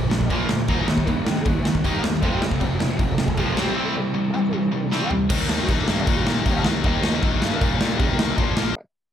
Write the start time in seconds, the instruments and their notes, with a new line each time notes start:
Already playing: overdriven electric guitar A#2 D3 F3 A#3 F4
0.10 picked electric bass A#1, distorted electric guitar A#2 F3, snare
0.21 kick
0.30 picked electric bass A#1, distorted electric guitar A#2 F3 A#3, kick, crash
0.49 picked electric bass D2, distorted electric guitar A#2 F3, snare
0.68 picked electric bass D#2, distorted electric guitar D#3 A#3 D#4, overdriven electric guitar G3, kick, crash
0.88 picked electric bass D#2, distorted electric guitar D#3 A#3, snare
0.98 kick
1.07 picked electric bass D#2, distorted electric guitar D#3 A#3, kick, crash
1.26 picked electric bass C3, distorted electric guitar D#3 A#3, snare
1.45 picked electric bass D#2, distorted electric guitar D#3 A#3, kick, crash
1.65 distorted electric guitar D#3 A#3, picked electric bass D#3, snare
1.75 kick
1.84 picked electric bass D#2, distorted electric guitar D#3 A#3 D#4, kick, crash
2.03 picked electric bass D#2, distorted electric guitar D#3 A#3, snare
2.22 picked electric bass F1, distorted electric guitar F2 C3 F3, overdriven electric guitar A3 C4 F4, kick, crash
2.42 distorted electric guitar F2 C3, snare
2.51 kick
2.60 picked electric bass F1, distorted electric guitar F2 C3, kick, crash
2.79 distorted electric guitar F2 C3, snare
2.99 picked electric bass F1, distorted electric guitar F2 C3, kick, crash
3.18 picked electric bass F1, distorted electric guitar F2 C3, snare
3.28 kick
3.37 picked electric bass B1, distorted electric guitar F2 C3 F3, kick, crash
3.56 picked electric bass C2, distorted electric guitar C3 G3 C4, overdriven electric guitar E3 E4, snare
3.75 distorted electric guitar C3 G3 C4
3.95 distorted electric guitar C3 G3
4.14 distorted electric guitar C3 G3
4.34 distorted electric guitar C3 G3
4.53 distorted electric guitar C3 G3
4.72 distorted electric guitar C3 G3
4.91 distorted electric guitar C3 G3 C4, snare
5.10 distorted electric guitar C3 G3, floor tom
5.29 picked electric bass D#2, distorted electric guitar D#3 A#3 D#4, overdriven electric guitar G3, kick, crash
5.48 distorted electric guitar D#3 A#3 D#4, snare
5.68 picked electric bass A#1, distorted electric guitar D#3 A#3 D#4, kick, crash
5.88 picked electric bass G2, distorted electric guitar D#3 A#3 D#4, snare
6.07 picked electric bass A#2, distorted electric guitar D#3 A#3 D#4, kick, crash
6.26 picked electric bass A#2, distorted electric guitar D#3 A#3 D#4, snare
6.45 picked electric bass C3, distorted electric guitar D#3 A#3 D#4, kick, crash
6.64 picked electric bass C2, distorted electric guitar D#3 A#3 D#4, snare
6.84 picked electric bass D#2, distorted electric guitar D#3 A#3 D#4, overdriven electric guitar G3, kick, crash
7.03 distorted electric guitar D#3 A#3 D#4, snare
7.23 picked electric bass A#1, distorted electric guitar D#3 A#3 D#4, kick, crash
7.41 picked electric bass G2, distorted electric guitar D#3 A#3 D#4, snare
7.60 picked electric bass A#2, distorted electric guitar D#3 A#3 D#4, kick, crash
7.79 picked electric bass A#2, distorted electric guitar D#3 A#3 D#4, snare
7.99 picked electric bass C3, distorted electric guitar D#3 A#3 D#4, kick, crash
8.18 picked electric bass C2, distorted electric guitar D#3 A#3 D#4, snare
8.37 picked electric bass A#1, distorted electric guitar A#2 F3 A#3, overdriven electric guitar D4, kick, crash
8.57 distorted electric guitar A#2 F3 A#3, snare